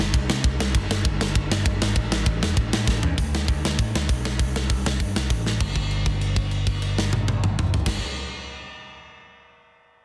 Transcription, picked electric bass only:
0.00 0.12 G1 medium
0.14 0.28 C2 medium
0.29 0.43 C3 loud
0.44 0.58 C2 medium
0.59 0.73 C2 medium
0.75 0.88 G1 loud
0.89 1.03 G1 loud
1.05 1.18 G1 loud
1.19 1.33 G1 medium
1.35 1.49 G1 loud
1.50 1.64 G1 medium
1.66 1.80 G1 medium
1.82 1.95 G#1 loud
1.96 2.10 A1 medium
2.12 2.26 A1 loud
2.26 2.40 A1 loud
2.44 2.57 E1 medium
2.57 2.71 A1 loud
2.73 2.86 A2 medium
2.87 3.01 A1 medium
3.04 3.17 E2 loud
3.19 3.45 D2 medium
3.49 3.62 D2 loud
3.64 3.77 D2 medium
3.79 3.92 A2 medium
3.95 4.07 D2 medium
4.09 4.40 B1 medium
4.40 4.66 C2 medium
4.70 4.83 C2 loud
4.85 4.98 C2 medium
5.01 5.14 G2 medium
5.16 5.29 C2 medium
5.30 5.57 A1 medium
5.61 7.78 G1 loud
7.86 7.98 G1 medium

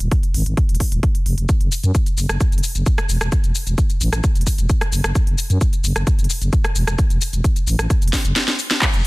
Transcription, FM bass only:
0.00 0.08 D#1 medium
0.34 0.43 G#1 medium
0.46 0.54 G#1 medium
0.69 0.77 D#1 medium
0.92 1.00 D#1 medium
1.26 1.34 F1 medium
1.38 1.46 F1 medium
1.61 1.69 F#1 medium
1.84 1.92 F#2 medium
2.18 2.26 F#1 medium
2.29 2.37 F#1 medium
2.52 2.60 F#1 medium
2.75 2.83 F#1 medium
3.09 3.18 E1 medium
3.21 3.29 E1 medium
3.44 3.52 E1 medium
3.67 3.75 E1 medium
4.01 4.09 A1 loud
4.13 4.21 A1 medium
4.36 4.43 E1 medium
4.58 4.66 E1 medium
4.92 5.01 F#1 medium
5.04 5.12 F#1 medium
5.27 5.35 F#1 medium
5.50 5.58 F#2 medium
5.84 5.92 F#1 loud
5.96 6.04 F#1 medium
6.19 6.27 F#1 medium
6.42 6.50 F#1 medium
6.76 6.84 E1 medium
6.87 6.95 E1 medium
7.10 7.18 E1 medium
7.33 7.41 E1 medium
7.67 7.76 A1 medium
7.79 7.87 A1 medium
8.02 8.10 E1 medium
8.25 8.33 F#1 medium
8.94 9.01 F1 medium

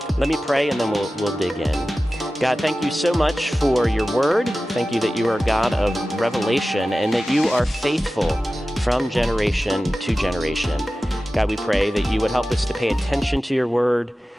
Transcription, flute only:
0.79 0.89 G5 medium
0.95 1.00 G5 medium
1.73 1.83 G5 medium
1.88 1.94 G5 medium
2.67 2.77 G5 medium
2.82 2.88 G5 medium
3.61 3.70 G5 medium
3.76 3.81 G5 medium
3.84 3.94 G5 medium
4.00 4.05 G5 medium
4.31 4.41 G5 medium
4.46 4.52 G5 medium
4.78 4.88 G5 medium
4.93 4.98 G5 medium
5.25 5.35 G5 medium
5.40 5.45 G5 medium
5.72 5.81 G5 medium
5.87 5.92 G5 medium
5.95 6.05 G5 medium
6.10 6.16 G5 medium
6.19 6.28 G5 medium
6.34 6.39 G5 medium
6.42 6.52 G5 medium
6.57 6.62 G5 medium
6.65 6.75 G5 medium
6.81 6.86 G5 medium
6.89 6.99 G5 medium
7.04 7.09 G5 medium
7.12 7.22 G5 loud
7.27 7.33 G5 medium
7.36 7.45 G5 loud
7.51 7.56 G5 medium
8.30 8.39 G5 medium
8.45 8.50 G5 medium
9.15 9.22 A#5 medium
9.23 9.38 C6 medium
10.17 10.32 D6 loud
10.79 10.84 A5 medium
10.87 10.97 A5 medium
12.05 12.14 G5 medium
12.20 12.25 G5 medium
12.90 12.97 A#5 medium
13.14 13.20 F5 medium
13.22 13.31 F5 medium

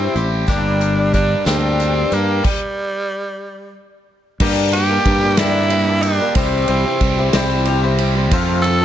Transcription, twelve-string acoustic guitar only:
0.00 0.16 C3 medium
0.00 0.48 G3 medium
0.00 0.16 C4 medium
0.00 0.15 E4 medium
0.00 0.14 G4 medium
0.15 0.49 C4 soft
0.15 0.48 E4 medium
0.15 0.48 G4 medium
0.48 1.13 G2 medium
0.48 1.14 D3 medium
0.48 1.12 G3 medium
0.48 1.12 A#3 medium
0.48 1.13 D4 medium
0.48 1.14 G4 medium
1.13 1.45 G3 medium
1.13 1.45 A#3 medium
1.13 1.45 D4 medium
1.13 1.44 G4 medium
1.45 2.12 G2 medium
1.45 2.12 D3 medium
1.45 2.12 G3 medium
1.45 2.11 A#3 medium
1.45 2.11 D4 medium
1.45 2.09 G4 medium
2.10 2.45 G3 soft
2.10 2.45 A#3 soft
2.10 2.44 D4 medium
2.10 2.44 G4 medium
4.40 4.73 G2 medium
4.40 4.73 D3 medium
4.40 4.72 G3 loud
4.40 4.72 A#3 loud
4.40 4.73 D4 loud
4.40 4.74 G4 loud
4.73 4.89 G3 medium
4.73 4.89 A#3 medium
4.73 4.89 D4 medium
4.73 4.88 G4 medium
4.89 5.22 G3 soft
4.89 5.21 A#3 medium
4.89 5.21 D4 soft
4.89 5.20 G4 medium
5.21 5.39 G3 medium
5.21 5.39 A#3 medium
5.21 5.38 D4 medium
5.21 5.38 G4 medium
5.39 5.71 G2 medium
5.39 5.72 D3 medium
5.39 5.70 G3 medium
5.39 5.70 A#3 medium
5.39 5.71 D4 loud
5.39 5.72 G4 medium
5.71 5.87 G3 medium
5.71 5.87 A#3 medium
5.71 5.86 D4 medium
5.71 5.85 G4 medium
5.86 6.20 G3 soft
5.86 6.20 A#3 medium
5.86 6.19 D4 medium
5.86 6.17 G4 medium
6.18 6.34 G3 soft
6.18 6.36 A#3 soft
6.18 6.36 D4 soft
6.18 6.36 G4 soft
6.35 6.68 C3 medium
6.35 6.66 G3 medium
6.35 6.67 C4 medium
6.35 6.68 E4 medium
6.35 6.69 G4 medium
6.67 6.85 G3 medium
6.67 6.85 C4 medium
6.67 6.85 E4 medium
6.67 6.82 G4 medium
6.84 7.19 C4 soft
6.84 7.17 E4 medium
6.84 7.16 G4 medium
7.17 7.33 C4 medium
7.17 7.34 E4 medium
7.17 7.34 G4 medium
7.33 7.66 C3 loud
7.33 7.65 G3 loud
7.33 7.66 C4 loud
7.33 7.66 E4 loud
7.33 7.67 G4 loud
7.66 7.83 G3 medium
7.66 7.83 C4 medium
7.66 7.82 E4 medium
7.66 7.81 G4 medium
7.82 8.16 C4 medium
7.82 8.15 E4 medium
7.82 8.14 G4 medium
8.15 8.31 C4 medium
8.15 8.32 E4 medium
8.15 8.32 G4 medium
8.31 8.63 F3 loud
8.31 8.64 C4 loud
8.31 8.65 F4 loud
8.31 8.65 A4 loud
8.64 8.80 F3 medium
8.64 8.81 F4 medium
8.64 8.80 A4 medium
8.81 8.85 A4 medium

